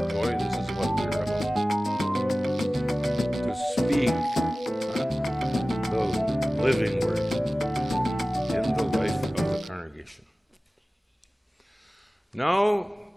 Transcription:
Already playing: E2 D5
0.10 B3 B4 D5, high conga, high timbale
0.23 F#5, high bongo, high conga, high timbale, low timbale, short guiro, maracas
0.38 B1 G3 G4 G5, high bongo, high conga, short guiro, maracas
0.53 B3 B4 D5 G5, high bongo, high conga, high timbale, long guiro, maracas
0.68 G3 G4 G5, high bongo, high conga, high timbale
0.82 G#1 A5, high bongo, low bongo, high conga, low timbale, short guiro, maracas
0.97 G#3 G#4 D5 G#5, high bongo, high conga, high timbale, short guiro, maracas
1.12 D#5, high bongo, high conga, high timbale, long guiro, maracas
1.27 G#3 G#4 G#5, high conga, maracas
1.40 C4 C5 D#5 F#5, high bongo, high conga, high timbale, low timbale, short guiro, maracas
1.55 G#2 G#3 G#4 G#5, high bongo, short guiro, maracas
1.70 A#5, high bongo, high conga, high timbale, long guiro, maracas
1.85 C4 C5 D#5, high bongo, high conga, maracas
1.99 G2 C6, high bongo, low bongo, high conga, high timbale, low timbale, short guiro, maracas
2.15 B2 B3 B4 C5, high bongo, high conga, high timbale, short guiro, maracas
2.30 B2 B3 B4, high bongo, high conga, long guiro, maracas
2.44 D3 D4 F#4, high conga, high timbale
2.59 B4, high bongo, high conga, high timbale, low timbale, short guiro, maracas
2.74 D2 B2 B3 B4, high bongo, high conga, short guiro, maracas
2.89 D3 D4 F#4 D5, high bongo, high conga, high timbale, long guiro, maracas
3.04 B2 B3 B4, high bongo, high conga, high timbale, maracas
3.18 B1, high bongo, low bongo, high conga, low timbale, short guiro, maracas
3.33 B2 B3 B4, high bongo, high conga, high timbale, short guiro, maracas
3.49 F#5
3.60 D5
3.69 B4
3.77 B1 B3 D4 F4 B4, low bongo, high conga, high timbale, long guiro, maracas
3.92 B1 B3 D4 F4, low bongo, high conga, high timbale, long guiro, maracas
4.07 E2 B3 D4 E4 G#5, low bongo, high conga, high timbale, long guiro, maracas
4.36 E2 B3 D4 E4, low bongo, high conga, high timbale, maracas
4.55 B4
4.66 A2 A3 A4 C5, high bongo, high conga, long guiro, maracas
4.81 high conga, high timbale, maracas
4.95 C3 C4 E4 E5, high bongo, high conga, high timbale, low timbale, short guiro, maracas
5.10 D2, high bongo, high conga, short guiro, maracas
5.25 A2 A3 A4 F#5, high bongo, high conga, high timbale, long guiro, maracas
5.39 C3 C4 D4, high bongo, high conga, high timbale
5.54 B1 G5, high bongo, low bongo, high conga, low timbale, short guiro, maracas
5.69 A2 A3 A4, high bongo, high conga, high timbale, short guiro, maracas
5.83 F#5, high bongo, high conga, high timbale, long guiro, maracas
5.99 D3 D4 F#4, high conga
6.13 A2 A3 A4 E5, high bongo, high conga, high timbale, low timbale, short guiro, maracas
6.28 D2 C3 C4 D4, high bongo, short guiro, maracas
6.42 high bongo, high conga, high timbale, long guiro, maracas
6.46 D5
6.58 A2 A3 A4 B4, high bongo, high conga
6.72 A1 C3 C4 D4, high bongo, low bongo, high conga, high timbale, low timbale, short guiro, maracas
6.86 high bongo, high conga, high timbale, short guiro, maracas
6.91 B4
7.01 A2 A3 A4, high bongo, high conga, long guiro, maracas
7.05 C5
7.16 high conga, high timbale, maracas
7.31 C3 C4 E4 D5, high bongo, high conga, high timbale, low timbale, short guiro, maracas
7.45 D2, high bongo, high conga, short guiro, maracas
7.60 A2 A3 A4 F#5, high bongo, high conga, high timbale, long guiro, maracas
7.75 C3 C4 D4, high bongo, high conga, high timbale, maracas
7.90 B1 A5, high bongo, low bongo, high conga, low timbale, short guiro, maracas
8.05 A2 A3 A4 G5, high bongo, high conga, high timbale, short guiro, maracas
8.19 F#5, high bongo, high conga, high timbale, long guiro, maracas
8.34 D3 D4 F#4 D5, high conga, maracas
8.49 A2 A3 A4 E5, high bongo, high conga, high timbale, short guiro, maracas
8.64 D2 C3 C4 D4 F#5, high bongo, high timbale, short guiro, maracas
8.78 high bongo, high conga, high timbale, long guiro, maracas
8.93 A2 A3 A4, high bongo, high conga, low timbale, maracas
9.08 G1 C3 C4 D4, high bongo, high conga, low timbale, short guiro, maracas
9.23 low bongo, high conga, low timbale, short guiro, maracas
9.37 G1 G3 D4 F#4 G4 B4 D5, low bongo, low conga, low timbale, long guiro, maracas

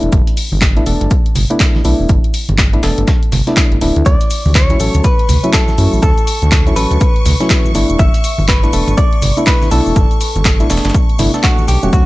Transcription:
Already playing: A3 B3 D4 E4
0.03 E1, closed hi-hat
0.12 G1, kick, closed hi-hat, shaker
0.27 closed hi-hat
0.37 open hi-hat, shaker
0.52 G1, high conga
0.62 kick, snare, clap, closed hi-hat, shaker
0.76 A3 B3 D4 E4, closed hi-hat
0.86 E1 A3 B3 D4 A4, open hi-hat, shaker
1.01 G1, closed hi-hat, muted conga
1.11 kick, closed hi-hat, shaker
1.26 closed hi-hat
1.35 G1, snare, open hi-hat, low conga, shaker
1.50 A3 B3 D4 E4, closed hi-hat
1.60 kick, snare, clap, closed hi-hat, shaker
1.75 snare, high conga
1.84 B1 A3 B3 D4 E4, open hi-hat, shaker
2.00 E1
2.09 G1, kick, closed hi-hat, shaker
2.24 closed hi-hat
2.34 open hi-hat, shaker
2.49 G1, closed hi-hat, high conga
2.58 kick, snare, clap, closed hi-hat, shaker
2.73 A3 B3 D4 E4, closed hi-hat
2.83 E1 A3 B3 D4 A4, snare, open hi-hat, shaker
2.98 G1, closed hi-hat, muted conga
3.08 kick, snare, closed hi-hat, shaker
3.23 closed hi-hat
3.32 G1, snare, open hi-hat, low conga, shaker
3.47 A3 B3 D4 E4, snare, closed hi-hat, muted conga
3.57 kick, snare, clap, closed hi-hat, shaker
3.71 G1, closed hi-hat, high conga
3.81 D1 A3 B3 D4 E4, snare, open hi-hat, shaker
3.96 D2, closed hi-hat
4.06 D2 D5 C#6, kick, closed hi-hat, cabasa, shaker
4.20 closed hi-hat, cabasa
4.30 open hi-hat, cabasa, shaker
4.45 D2, high conga, cabasa
4.55 C#5, kick, snare, clap, closed hi-hat, cabasa, shaker
4.70 F#3 A3 C#4 E4, closed hi-hat, cabasa
4.80 A1 F#3 A3 C#4 A4, open hi-hat, cabasa, shaker
4.94 D2, closed hi-hat, muted conga, cabasa
5.04 B4, kick, closed hi-hat, cabasa, shaker
5.19 closed hi-hat
5.29 D2, snare, open hi-hat, low conga, cabasa, shaker
5.44 F#3 A3 C#4 E4, closed hi-hat, cabasa
5.53 A4, kick, snare, clap, closed hi-hat, cabasa, shaker
5.68 snare, high conga, cabasa
5.78 F#2 F#3 A3 C#4 E4, open hi-hat, cabasa, shaker
5.93 A1, cabasa
6.02 D2 A4, kick, closed hi-hat, cabasa, shaker
6.18 closed hi-hat, cabasa
6.27 open hi-hat, cabasa, shaker
6.42 D2, closed hi-hat, high conga, cabasa
6.52 kick, snare, clap, closed hi-hat, cabasa, shaker
6.66 F#3 A3 C#4 E4, closed hi-hat, cabasa
6.76 A1 F#3 A3 C#4 A4 B4, open hi-hat, cabasa, shaker
6.91 D2, closed hi-hat, muted conga, cabasa
7.01 kick, closed hi-hat, cabasa, shaker
7.16 closed hi-hat
7.25 D2, snare, open hi-hat, low conga, cabasa, shaker
7.40 F#3 A3 C#4 E4, snare, closed hi-hat, muted conga, cabasa
7.50 kick, snare, clap, closed hi-hat, cabasa, shaker
7.64 high conga, cabasa
7.75 G1 A3 B3 D4 E4, snare, open hi-hat, cabasa, shaker
7.90 E1, closed hi-hat, cabasa
7.99 G1 E5, kick, closed hi-hat, cabasa, shaker
8.14 closed hi-hat, cabasa
8.24 open hi-hat, cabasa, shaker
8.38 G1, high conga, cabasa
8.48 B4, kick, snare, clap, closed hi-hat, cabasa, shaker
8.63 A3 B3 D4 E4, closed hi-hat, cabasa
8.73 E1 A3 B3 D4 A4, open hi-hat, cabasa, shaker
8.88 G1, closed hi-hat, muted conga, cabasa
8.97 D5, kick, closed hi-hat, cabasa, shaker
9.13 closed hi-hat
9.22 G1, snare, open hi-hat, low conga, cabasa, shaker
9.37 A3 B3 D4 E4, closed hi-hat, cabasa
9.46 B4, kick, snare, clap, closed hi-hat, cabasa, shaker
9.62 snare, high conga, cabasa
9.71 B1 A3 B3 D4 E4 A4, open hi-hat, cabasa, shaker
9.86 E1, cabasa
9.96 G1, kick, closed hi-hat, cabasa, shaker
10.11 closed hi-hat, cabasa
10.21 open hi-hat, cabasa, shaker
10.36 G1, closed hi-hat, high conga, cabasa
10.45 kick, snare, clap, closed hi-hat, cabasa, shaker
10.60 A3 B3 D4 E4, closed hi-hat, cabasa
10.70 E1 A3 B3 D4 A4, snare, open hi-hat, cabasa, shaker
10.77 snare, shaker
10.84 G1, snare, closed hi-hat, muted conga, cabasa, shaker
10.90 snare, shaker
10.94 kick, closed hi-hat, cabasa, shaker
11.09 closed hi-hat
11.18 G1 A3 B3 D4 E4, snare, open hi-hat, low conga, cabasa, shaker
11.34 A3 B3 D4 A4, snare, closed hi-hat, muted conga, cabasa
11.44 F#4, kick, snare, clap, closed hi-hat, cabasa, shaker
11.58 high conga, cabasa
11.68 B1 G4, snare, open hi-hat, cabasa, shaker
11.83 E1 F#3 A3 C#4 F#4, closed hi-hat, cabasa
11.93 D2 F#4 D6, kick, closed hi-hat, cabasa, shaker

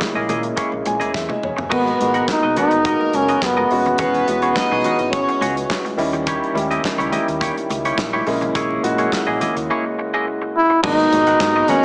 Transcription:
Already playing: C#3 G#3 A#3 E4
0.01 kick, snare, clap, muted conga, high conga
0.15 A#1 A#3 E4 G#4 D#5, muted conga
0.29 A#2 A#3 E4 G#4 D#5, closed hi-hat, high conga, low conga
0.43 muted clean electric guitar stroke, closed hi-hat
0.56 A#3 E4 G#4 C#5, kick, closed hi-hat
0.72 A#1, muted clean electric guitar stroke, muted conga
0.85 A#1 G#5, muted clean electric guitar stroke, closed hi-hat, high conga
1.00 E1 A#3 E4 G#4 D#5, closed hi-hat
1.13 E2 E5, muted clean electric guitar stroke, kick, snare
1.29 D#5, muted clean electric guitar stroke, high tom, high conga
1.43 E1 C#5, mid tom
1.57 F#1, muted clean electric guitar stroke, floor tom
1.70 G#1 B2 G#3 A#3 B3 F#4 A#4 B4 D#5, kick, crash, muted conga, low conga
1.87 closed hi-hat, muted conga
1.99 G#1 B2 G#3 A#3 F#4 A#4, muted clean electric guitar stroke, closed hi-hat, high conga
2.14 B3 F#4 A#4 F#5, closed hi-hat
2.28 D#4, muted clean electric guitar stroke, kick, snare, clap, high conga
2.43 B1 B3 F#4 A#4 D#5
2.56 B3 D#4 F#4 A#4 B4 F#5, closed hi-hat, high conga, low conga
2.71 G#1, muted clean electric guitar stroke, closed hi-hat
2.84 A#3 B3 F#4 A#4 D#5, kick, closed hi-hat, muted conga
3.01 muted clean electric guitar stroke, muted conga
3.13 F#1 C#4, muted clean electric guitar stroke, closed hi-hat, high conga
3.28 B3 F#4 A#4 D#5, closed hi-hat
3.42 F#1 B3, muted clean electric guitar stroke, kick, snare, clap
3.57 B3 F#4 A#4 D#5, muted conga, high conga
3.70 E1 E3 G#3 C#4 F#4, muted clean electric guitar stroke, open hi-hat
3.86 muted clean electric guitar stroke, closed hi-hat, low conga
3.98 E1 B3 C#4 F#4 G#4 B4 C#5, kick, closed hi-hat, muted conga, low conga
4.14 closed hi-hat
4.27 E1 E3 G#3 C#4 F#4, muted clean electric guitar stroke, closed hi-hat, high conga
4.42 C#4 F#4 G#4 C#5, closed hi-hat
4.55 D#4 D#5, kick, snare, clap, muted conga, high conga
4.71 B1 C#4 F#4 G#4 D#5, muted conga
4.84 C#4 F#4 G#4 D#5, closed hi-hat, high conga, low conga
4.99 G#1, muted clean electric guitar stroke, closed hi-hat
5.13 C#4 C#5, muted clean electric guitar stroke, kick, closed hi-hat, muted conga
5.29 muted clean electric guitar stroke, closed hi-hat
5.41 C#2 C#4 F#4 G#4 C#5, closed hi-hat, high conga
5.56 muted clean electric guitar stroke, closed hi-hat
5.70 muted clean electric guitar stroke, kick, snare, clap
5.85 muted clean electric guitar stroke, closed hi-hat, high conga
5.97 D#2 D#3 G3 C#4 E4, open hi-hat
6.13 muted clean electric guitar stroke, closed hi-hat, low conga
6.26 A#3 E4 G4 C#5, kick, closed hi-hat, muted conga, low conga
6.44 closed hi-hat
6.54 D#2 D#3 G3 C#4 E4, muted clean electric guitar stroke, closed hi-hat, high conga
6.71 A#3 E4 G4 D#5, closed hi-hat
6.84 kick, snare, clap, high conga
6.98 C#2 A#3 E4 G4 C#5, closed hi-hat, muted conga
7.11 A#3 E4 G4 D#5, closed hi-hat, high conga, low conga
7.28 D#2, muted clean electric guitar stroke, closed hi-hat
7.41 A#3 E4 G4 C#5, kick, closed hi-hat, muted conga
7.56 muted clean electric guitar stroke, closed hi-hat, muted conga
7.70 C#2, muted clean electric guitar stroke, closed hi-hat, high conga
7.85 A#3 E4 G4 C#5, closed hi-hat
7.98 A#1, muted clean electric guitar stroke, kick, snare, clap, muted conga
8.13 A#3 E4 G4 C#5, high conga
8.26 A#1 C#3 G#3 A#3 E4, muted clean electric guitar stroke, open hi-hat
8.41 muted clean electric guitar stroke, closed hi-hat, low conga
8.55 A#1 A#3 E4 G#4 C#5, kick, closed hi-hat, low conga
8.71 muted conga
8.83 A#1 C#3 G#3 A#3 F#4, muted clean electric guitar stroke, closed hi-hat, high conga
8.98 A#3 E4 G#4 C#5, closed hi-hat
9.12 kick, snare, clap, muted conga, high conga
9.27 A#1 A#3 E4 G#4 D#5
9.40 A#3 E4 G#4 D#5, closed hi-hat, high conga, low conga
9.57 D#2, muted clean electric guitar stroke, closed hi-hat
9.70 A#3 E4 G#4 C#5
9.85 muted clean electric guitar stroke
9.99 muted clean electric guitar stroke
10.14 A#3 E4 G#4 D#5
10.27 muted clean electric guitar stroke
10.42 muted clean electric guitar stroke
10.57 E4
10.70 muted clean electric guitar stroke
10.83 G#1 B2 F#3 G#3 A#3 B3 D#4 F#4 A#4 D#5, kick, crash, muted conga, low conga
10.99 closed hi-hat
11.11 G#1 B2 F#3 G#3 A#3 D#4, muted clean electric guitar stroke, closed hi-hat, high conga
11.27 B3 F#4 A#4 F#5, closed hi-hat
11.40 G#2, kick, snare, clap, muted conga, high conga
11.56 B3 F#4 A#4 D#5
11.68 B2 F#3 G#3 A#3 B3 C#4 D#4 F#4 A#4 F#5, closed hi-hat, high conga, low conga

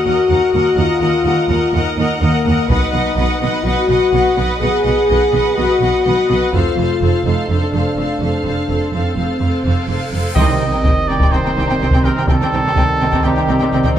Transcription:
Already playing: F#4
0.04 D#2 A#4 D#5 F#5
0.27 D#2 A#4 D#5 F#5
0.53 D#2 A#4 D#5 F#5
0.75 D#2 F4 A#4 D#5 F#5
1.00 D#2 A#4 D#5 F#5
1.24 D#2 A#4 D#5 F#5
1.49 D#2 A#4 D#5 F#5
1.73 D#2 D#4 A#4 D#5 F#5
1.97 D#2 A#4 D#5 F#5
2.21 D#2 A#3 A#4 D#5 F#5
2.45 D#2 A#4 D#5 F#5
2.69 B1 B2 D#4 B4 D#5 F#5, taiko
2.92 B1 B2 B4 D#5 F#5
3.16 B1 B2 B4 D#5 F#5
3.42 B1 B2 B4 D#5 F#5
3.64 B1 B2 F#4 B4 D#5 F#5
3.89 B1 B2 B4 D#5 F#5
4.13 B1 B2 B4 D#5 F#5
4.36 B1 B2 B4 D#5 F#5
4.58 B1 G#4 D#5 F#5
4.62 B2 B4
4.83 B1 B2 B4 D#5 F#5
5.06 B2 D#5 F#5
5.10 B1 B4
5.31 B1 B2 B4 D#5 F#5
5.54 B2 F#4 B4 D#5
5.58 B1 F#5
5.80 B1 B2 B4 D#5
5.84 F#5
6.03 B1 B2 B4 D#5 F#5
6.27 B1 B2 B4 D#5 F#5
6.52 F1 F2 F4 A4 C5 F5, taiko
6.76 F1 F2 A4 C5 F5
7.01 F1 F2 A4 C5 F5
7.24 F1 F2 D#4 A4 C5 F5
7.48 F1 F2 D4 A4 C5 F5
7.72 F1 F2 A4 C5 F5
7.97 F1 F2 A4 C5 F5
8.19 F1 F2 A4 C5 F5
8.42 F1 F2 D4 A4 C5, cymbal swell
8.47 F5
8.68 F1 F2 A4 C5 F5
8.93 F1 F2 C4 A4 C5 F5
9.17 F1 F2 A4 C5 F5
9.40 F1 F2 A4 C5 F5
9.64 F1 F2 A4 C5 F5
9.88 F1 F2 A4 C5 F5
10.12 F1 F2 A4 C5 F5
10.34 C2 C3 D#3 G3 C4 D#4 D#5 G5, taiko, sub drop
10.48 C3 C4 D#4 G5
10.59 C2 C3 C4 D#4 G5
10.71 C3 C4 D#4 G5
10.83 C2 C3 C4 D#4 G5, taiko
11.08 C2 C3 C4 D#4 D5 G5
11.19 C3 C4 D#4 G5, taiko
11.31 C2 C3 C4 D#4 C5 G5
11.44 C3 C4 D#4 G5
11.56 C2 C3 C4 D#4 G5
11.66 C4 D#4 G5
11.70 C3
11.80 C2 C3 C4 D#4 G5
11.91 C3 C4 D#4 G5, taiko
12.03 C2 C3 C4 D#4 A#4 G5
12.15 C3 C4 D#4 G5
12.27 C2 C3 C4 D#4 A4 G5, taiko
12.40 C3 C4 D#4 G5
12.52 C2 C3 C4 D#4 G5
12.65 C3 C4 D#4 G5
12.76 C2 C3 C4 D#4 G5, taiko
13.00 C2 C3 C4 D#4 G5
13.11 C3 C4 D#4 G5, taiko
13.23 C2 C3 C4 D#4 G4 G5
13.36 C3 C4 D#4 G5
13.48 C2 C3 C4 D#4 G5
13.59 C3 C4 D#4 G5
13.72 C2 C3 C4 D#4 G5
13.83 C3 C4 D#4 G5, taiko

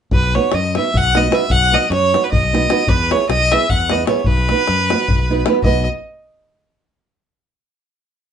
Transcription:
0.11 B1 B4, davul low
0.23 davul high
0.35 B3 D#4 F#4 B4 C#5, davul high
0.43 davul high
0.52 F#2 D#5, davul high
0.75 B3 D#4 F#4 B4 E5, davul high
0.85 davul high
0.94 B1 F#5, davul low
1.05 davul high
1.15 B3 D#4 F#4 B4 D#5, davul high
1.23 davul high
1.31 B3 D#4 F#4 B4 E5, davul high
1.50 B1 F#5, davul low
1.63 davul high
1.71 B3 D#4 F#4 B4 D#5, davul high
1.84 davul high
1.90 F#2 C#5, davul high
2.13 B3 D#4 F#4 B4, davul high
2.23 B4, davul high
2.31 B1 D#5, davul low
2.43 davul high
2.53 B3 D#4 F#4 B4, davul high
2.62 davul high
2.70 B3 D#4 F#4 B4, davul high
2.88 E2 B4, davul low
3.00 davul high
3.11 B3 E4 G#4 B4 C#5, davul high
3.20 davul high
3.29 B1 D#5, davul high
3.52 B3 E4 G#4 B4 E5, davul high
3.61 davul high
3.70 E2 F#5, davul low
3.80 davul high
3.90 B3 E4 G#4 B4 D#5, davul high
3.99 davul high
4.07 B3 E4 G#4 B4 C#5, davul high
4.19 C#5
4.24 B1 B4, davul low
4.37 davul high
4.49 B3 D#4 F#4 B4, davul high
4.58 davul high
4.67 F#2, davul high
4.79 davul high
4.90 B3 D#4 F#4 B4, davul high
5.00 davul high
5.08 B1, davul low
5.19 davul high
5.30 B3 D#4 F#4 B4
5.37 davul high
5.46 B3 D#4 F#4 B4, davul high
5.55 davul high
5.62 B1 B3 D#4 F#4 B4 D#5, davul low

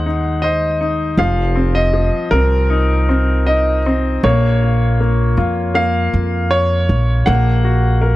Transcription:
Already playing: D#2 G#3 D#4 C5 F#5
0.06 D#4
0.42 C5 D#5
0.81 D#4
1.17 F1 F3 F5
1.56 C4
1.75 D#5
1.94 F3
2.31 C2 C4 A#4
2.70 D#4
3.09 C4
3.47 D#4 D#5
3.86 C4
4.23 A#1 A#3 C#5
4.63 F4
5.00 A#3
5.37 F2 F4
5.74 A#3 F5
6.13 F2
6.51 C#5
6.89 A#1
7.26 A#1 A#3 F#5
7.64 F#4
8.02 A#4

